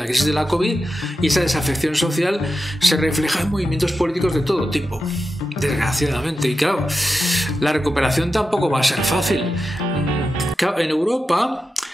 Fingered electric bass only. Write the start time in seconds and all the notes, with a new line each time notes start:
0.19 G1
0.63 muted fingered electric bass stroke
0.75 G1
1.18 G1
1.29 D2
1.58 D2
1.86 muted fingered electric bass stroke
2.02 D3
2.40 G1
2.84 muted fingered electric bass stroke
2.97 G1
3.25 muted fingered electric bass stroke
3.39 G1
3.51 D2
3.79 D2
4.07 muted fingered electric bass stroke
4.21 A1
4.60 G1
5.03 muted fingered electric bass stroke
5.16 G1
5.43 muted fingered electric bass stroke
5.59 G1
5.71 D2
5.99 D2
6.26 muted fingered electric bass stroke
6.41 D3
6.79 G1
7.23 muted fingered electric bass stroke
7.34 G1
7.62 muted fingered electric bass stroke
7.77 G1
7.89 D2
8.17 D2
8.45 muted fingered electric bass stroke
8.60 D3
8.99 G1
9.42 muted fingered electric bass stroke
9.54 G1
9.81 muted fingered electric bass stroke
9.95 G1
10.08 D2
10.34 D2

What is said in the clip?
la crisis de la COVID, y esa desafección social se refleja en movimientos políticos de todo tipo, desgraciadamente. Y claro, la recuperación tampoco va a ser fácil. Mm, en Europa